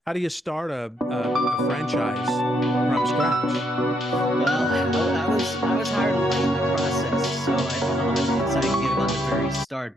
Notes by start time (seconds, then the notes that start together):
1.01 B2 B3 D4 F#4 B4 D5 F#5
1.24 B3 D4 F#4 B4 D5, open hi-hat
1.35 D6
1.47 D6
1.58 B3 D4 F#4 B4 C#5
1.70 open hi-hat
1.93 B3 D4 F#4 B4 D5
2.16 open hi-hat
2.28 B3 D4 F#4 B4 C#5 A5
2.39 A5
2.62 open hi-hat
2.74 B3 D4 F#4 B4 D5
2.85 B3 D4 F#4 B4 D5
2.97 B5
3.08 B3 D4 F#4 B4 D5, open hi-hat
3.20 E6
3.32 E6
3.43 B3 D4 F#4 B4 C#5
3.55 open hi-hat
3.78 B3 D4 F#4 B4 D5
4.01 open hi-hat
4.12 B3 D4 F#4 B4 C#5
4.47 F#6, open hi-hat
4.58 B3 D4 F#4 B4 D5
4.70 F#2 C#3 A#3 C#4 F#4 A#4 C#5
4.93 A#3 C#4 F#4 A#4 C#5, open hi-hat
5.28 A#3 C#4 F#4 A#4 C#5
5.39 open hi-hat
5.62 A#3 C#4 F#4 A#4 C#5
5.85 open hi-hat
5.97 A#3 C#4 F#4 A#4 C#5
6.32 open hi-hat
6.43 A#3 C#4 F#4 A#4 C#5
6.55 A#3 C#4 E4 F#4 A#4 C#5
6.78 A#3 C#4 F#4 A#4 C#5, open hi-hat
7.12 A#3 C#4 F#4 A#4 C#5
7.24 open hi-hat
7.47 A#3 C#4 F#4 A#4 C#5
7.58 open hi-hat
7.70 open hi-hat
7.81 A#3 C#4 F#4 A#4 C#5
8.16 open hi-hat
8.28 A#3 C#4 F#4 A#4 C#5
8.39 C#2 G3 C#4 E4 G4 C#5
8.62 G3 C#4 E4 G4 C#5, open hi-hat
8.74 C#6
8.85 C#6
8.97 G3 C#4 E4 G4 B4
9.08 open hi-hat
9.32 G3 C#4 E4 G4 C#5
9.55 open hi-hat